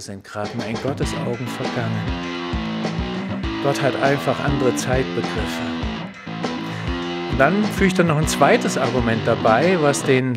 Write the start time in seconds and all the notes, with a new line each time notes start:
0.44 snare
0.59 snare
0.74 snare
0.88 mid tom
1.02 A2 E3, kick, crash
1.16 muted distorted electric guitar stroke
1.33 crash
1.46 A2 E3
1.62 E3 B3, snare, crash
1.78 A2 E3
1.93 crash
2.07 F3 C4 F4, kick
2.23 crash
2.53 A2 E3 A3, kick, crash
2.83 A2 E3, snare, crash
2.98 B2 F#3, kick
3.14 muted distorted electric guitar stroke, snare, crash
3.29 muted distorted electric guitar stroke
3.43 A2 E3 A3, kick, crash
3.74 crash
4.04 E3 B3 E4, snare, crash
4.34 crash
4.47 D3 A3 D4, kick
4.63 crash
4.79 A2 E3
4.93 F3 C4 F4, kick, crash
5.23 snare, crash
5.36 E3 B3 E4, kick
5.53 crash
5.81 A2 E3, kick, crash
5.97 muted distorted electric guitar stroke
6.14 crash
6.27 A2 E3
6.42 E3 B3, snare, crash
6.57 A2 E3
6.73 crash
6.87 F3 C4 F4, kick
7.02 crash
7.32 A2 E3 A3, kick, crash
7.62 A2 E3, snare, crash
7.77 B2 F#3, kick
7.91 muted distorted electric guitar stroke, crash
8.07 muted distorted electric guitar stroke
8.21 B2 F#3 B3, kick, crash
8.54 crash
8.80 C3 G3, crash
8.84 snare
8.96 B2 F#3, kick
9.11 G2 D3 G3, crash
9.40 E3 B3
9.46 snare
9.55 A2 E3
9.61 snare
9.70 E3 B3 E4
9.89 high tom
9.99 B2 F#3 B3
10.04 mid tom